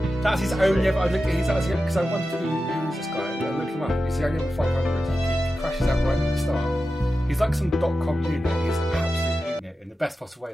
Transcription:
X:1
M:4/4
L:1/16
Q:1/4=125
K:Ephr
V:1 name="Violin section"
B4 ^c2 ^d4- d e3 =d2 | e4 a4 g6 z2 | z4 c2 c4 e4 d2 | d2 d4 B8 z2 |
z4 B2 B4 e4 d2 |]
V:2 name="Grand piano"
[^DAB]2 z [DAB]2 z [DA^c]3 z [DAB]2 [DAc]2 [EGB]2- | [EGB]2 z [EGB]2 z [EGd]3 z [EGB]2 [EGA]3 z | [CFAc]4- [CFAc] z [CFAB]2 [CFAd]6- [CFAd] z | [B,DFB]2 [B,DFd]3 z [B,DFB]6- [B,DFB] z3 |
[B,EGB]4- [B,EGB] z [B,EGA]2 [B,EGA]6- [B,EGA] z |]
V:3 name="Grand piano" clef=bass
B,,4 z8 z2 E,2- | E,4 z12 | z16 | B,,6 z8 z2 |
E,6 z8 z2 |]
V:4 name="Clean electric guitar"
[B,,^D,^F,B,^DA]2 [F,B,DA]2 [B,,D,F,B,DA]2 [F,B,DA]2 [F,B,DA]2 [F,B,DA]2 [B,,D,F,B,DA]2 [E,G,B,G]2 | [E,,B,,E,G,B,G]2 [E,G,B,G]2 [E,,B,,E,G,B,G]2 [E,G,B,G]2 [E,G,B,G]2 [E,G,B,G]2 [E,,B,,E,G,B,G]2 [E,G,B,G]2 | z16 | z16 |
z16 |]
V:5 name="Fingered electric bass" clef=bass
B,,,6 B,,,4 B,,,4 E,,2 | z16 | F,,,6 F,,,4 F,,,4 z2 | B,,,3 D,,6- D,, B,,,4 D,,2 |
E,,6 E,,4 E,,4 z2 |]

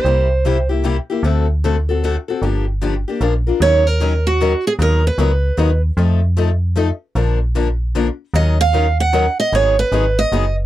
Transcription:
X:1
M:3/4
L:1/8
Q:"Swing" 1/4=152
K:Gm
V:1 name="Steel-string acoustic guitar"
c3 z3 | z6 | z6 | [K:Ebm] d B2 G2 A |
^A =B4 z | z6 | z6 | e f2 g2 e |
d c2 e2 z |]
V:2 name="Steel-string acoustic guitar"
[C,G,B,=EG] z [C,G,B,EG] [B,EG] [C,G,B,EG] [B,EG] | [D,A,C^FA] z [D,A,CFA] [CFA] [D,A,CFA] [CFA] | [D,F,B,DG] z [D,F,B,DG] [B,DG] [F,_A,DFB] [DFB] | [K:Ebm] [E,G,DEB] z [E,G,DEB] z [E,G,DEB] z |
[^D,^F,=B,^D^A] z [D,F,B,DA] z [D,F,B,DA] z | [F,=A,E=A] z [F,A,EA] z [F,A,EA] z | [=D,F,B,=DB] z [D,F,B,DB] z [D,F,B,DB] z | [E,G,DEB] z [E,G,DEB] z [E,G,DEB] z |
[E,G,CEA] z [E,G,CEA] z [E,G,CEA] z |]
V:3 name="FM bass" clef=bass
C,,6 | D,,6 | G,,,4 B,,,2 | [K:Ebm] E,,6 |
^D,,2 _D,,2 ^D,,2 | F,,6 | B,,,6 | E,,6 |
A,,,2 A,,,2 G,,,2 |]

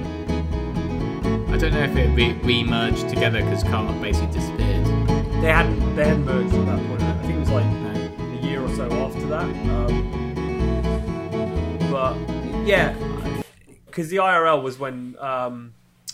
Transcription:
X:1
M:4/4
L:1/8
Q:"Swing" 1/4=250
K:E
V:1 name="Steel-string acoustic guitar"
[E,B,DG] z [E,B,DG] z [E,B,DG] z [E,B,DG] [B,DG] | [C,E,A,CF] z [C,E,A,CF] z [C,E,A,CF] z [C,E,A,CF] [A,CF] | [C,E,^A,CF] z [C,E,A,CF] z [C,E,A,CF] z [C,E,A,CF] [A,CF] | [B,,E,A,EF] z [B,,E,A,EF] z [B,,E,A,EF] z [B,,E,A,EF] [A,EF] |
[E,B,DG] z [E,B,DG] z [E,B,DG] z [E,B,DG] [B,DG] | [C,E,A,CG] z [C,E,A,CG] z [C,E,A,CG] z [C,E,A,CG] [A,CG] | [B,,F,A,DF] z [B,,F,A,DF] z [B,,F,A,DF] z [B,,F,A,DF] [A,DF] | [E,B,DG] z [E,B,DG] z [E,B,DG] z [E,B,DG] [B,DG] |
[E,B,DG] z [E,B,DG] z [E,B,DG] z [E,B,DG] [B,DG] | [C,E,A,CF] z [C,E,A,CF] z [C,E,A,CF] z [C,E,A,CF] [A,CF] | [C,E,^A,CF] z [C,E,A,CF] z [C,E,A,CF] z [C,E,A,CF] [A,CF] | [B,,E,A,EF] z [B,,E,A,EF] z [B,,E,A,EF] z [B,,E,A,EF] [A,EF] |
[E,B,DG] z [E,B,DG] z [E,B,DG] z [E,B,DG] [B,DG] | [C,E,A,CG] z [C,E,A,CG] z [C,E,A,CG] z [C,E,A,CG] G |]
V:2 name="Upright bass" clef=bass
E,,2 D,,2 B,,,2 E,,,2 | A,,, z G,,,2 F,,,2 A,,, z | C,,2 E,,2 F,,2 ^A,,2 | B,,2 A,,2 G,,2 F,,2 |
E,, z D,,2 B,,, z G,,,2 | A,,,2 F,,,2 G,,,2 A,,,2 | B,,, z C,,2 D,,2 F,,2 | G,,2 E,,2 D,,2 G,,2 |
E,,4 B,,,4 | A,,,4 E,,,4 | F,,,4 C,,4 | B,,,4 F,,4 |
E,,4 B,,,4 | A,,,2 F,,,2 G,,,2 A,,,2 |]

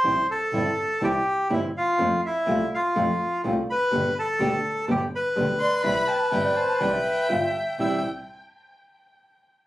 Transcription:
X:1
M:4/4
L:1/16
Q:1/4=124
K:C
V:1 name="Violin"
z16 | z16 | z12 z2 c'2 | b2 a2 g2 a2 g8 |
g2 z12 z2 |]
V:2 name="Bandoneon"
[cc']2 [Aa]6 [Gg]4 [Ee]2 [Ff]2- | [Ff]2 [Ee]4 [Ff]6 z2 [Bb]2- | [Bb]2 [Aa]6 [Gg]2 [Bb]6- | [Bb]12 z4 |
e'2 z12 z2 |]
V:3 name="Flute"
z16 | z16 | z12 z2 d2 | e2 g2 e d c2 d e6- e |
e2 z12 z2 |]
V:4 name="Nylon-string guitar" clef=bass
[C,E,G,CE]2 z2 [C,E,G,CE]2 z2 [C,E,G,CE]2 z2 [C,E,G,CE]2 z2 | [C,F,A,CF]2 z2 [C,F,A,CF]2 z2 [C,F,A,CF]2 z2 [C,F,A,CF]2 z2 | [B,,D,G,B,G]2 z2 [B,,D,G,B,G]2 z2 [B,,D,G,B,G]2 z2 [B,,D,G,B,G]2 z2 | [C,E,G,CE]2 z2 [C,E,G,CE]2 z2 [C,E,G,CE]2 z2 [G,B,F]2 z2 |
[C,E,G,CE]2 z12 z2 |]
V:5 name="Double bass" clef=bass
C,,2 z2 G,,,2 z2 C,,2 z2 G,,,2 z2 | F,,2 z2 C,,2 z2 F,,2 z2 C,,2 z2 | G,,,2 z2 D,,2 z2 G,,,2 z2 D,,2 z2 | C,,2 z2 G,,,2 z2 C,,2 z2 G,,,2 z2 |
C,,2 z12 z2 |]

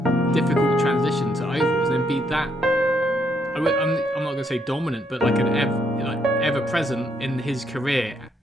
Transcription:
X:1
M:4/4
L:1/8
Q:1/4=58
K:Bbdor
V:1 name="Grand piano"
B A2 B2 c2 d- | d2 B2 d3 z |]
V:2 name="Grand piano" clef=bass
[C,F,B,]3 z4 z | z2 [B,,A,D]3 z3 |]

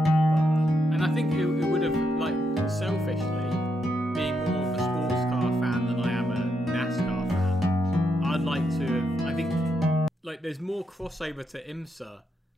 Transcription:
X:1
M:4/4
L:1/8
Q:"Swing 16ths" 1/4=95
K:F#mix
V:1 name="Steel-string acoustic guitar" clef=bass
D, A, C A, C =G A, C | G,, F, B, F, B, D F, B,, | B,, F, A, F, A, D F, F,, | F,, E, A, E, A, E E, D, |]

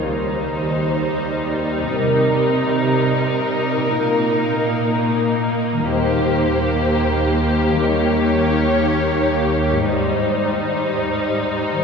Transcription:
X:1
M:4/4
L:1/8
Q:1/4=61
K:Eb
V:1 name="Violin section"
c4 B4- | B4 c4 | _d4 c4 |]
V:2 name="Violin section"
E8- | E4 G4- | G4 E4 |]
V:3 name="Harp"
[E,G,Ec]4 [C,G,EB]4 | [B,,B,EB]4 [E,G,Ec]4 | [E,G,E_d]4 [A,,G,Ec]4 |]
V:4 name="Viola section" clef=bass
G,8 | B,8- | B,4 G,4 |]
V:5 name="Cello section" clef=bass
E,,4 C,4 | B,,4 E,,4- | E,,4 A,,4 |]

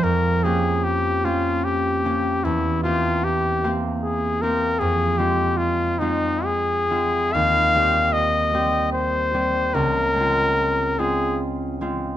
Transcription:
X:1
M:3/4
L:1/8
Q:1/4=75
K:Cphr
V:1 name="Trumpet"
B A G F G2 | =E F G z A B | A G F E A2 | f2 e2 c2 |
B3 A z2 |]
V:2 name="Harp"
[F,,F,F] [B,DG]2 [B,DG]2 [B,DG] | =E,, [B,CG]2 [B,CG]2 [B,CG] | F,, [A,CF]2 [A,CF]2 [A,CF] | E,, [G,CG]2 [G,CG]2 [G,CG] |
D,, [A,CF]2 [A,CF]2 [A,CF] |]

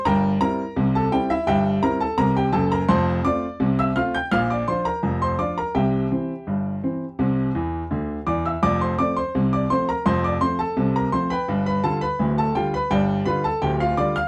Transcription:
X:1
M:2/4
L:1/16
Q:1/4=84
K:F
V:1 name="Grand piano"
[Bgb]2 [Bb]3 [Aa] [Gg] [Ee] | [Geg]2 [Bb] [Aa] [Bb] [Gg] [Aa] [Bb] | [cac']2 [dd']3 [ee'] [ff'] [gg'] | [ff'] [dd'] [cc'] [Bb]2 [cc'] [dd'] [Bb] |
[Geg]8- | [Geg]4 z2 [dd'] [ee'] | [dd'] [cc'] [dd'] [cc']2 [dd'] [cc'] [Bb] | [cc'] [dd'] [cc'] [Aa]2 [Bb] [cc'] [=Bg=b]- |
[=Bg=b] [Bb] [Aa] [Bb]2 [Aa] [Gg] [Bb] | [Gdg]2 [=B=b] [Aa] [Gg] [Ff] [dd'] [ff'] |]
V:2 name="Grand piano" clef=bass
[G,,,G,,]2 [G,CE]2 [C,,C,]2 [G,CE]2 | [G,,,G,,]2 [G,CE]2 [C,,C,]2 [_G,,,_G,,]2 | [F,,,F,,]2 [A,CF]2 [C,,C,]2 [A,CF]2 | [B,,,B,,]2 [F,DF]2 [F,,,F,,]2 [F,DF]2 |
[C,,C,]2 [E,C]2 [G,,,G,,]2 [E,C]2 | [C,,C,]2 [E,,E,]2 [D,,D,]2 [E,,E,]2 | [F,,,F,,]2 [F,A,C]2 [C,,C,]2 [F,A,C]2 | [F,,,F,,]2 [F,A,C]2 [C,,C,]2 [F,A,C]2 |
[G,,,G,,]2 [D,G,F]2 [D,,,D,,]2 [D,G,F]2 | [G,,,G,,]2 [D,G,F]2 [D,,,D,,]2 [D,G,F]2 |]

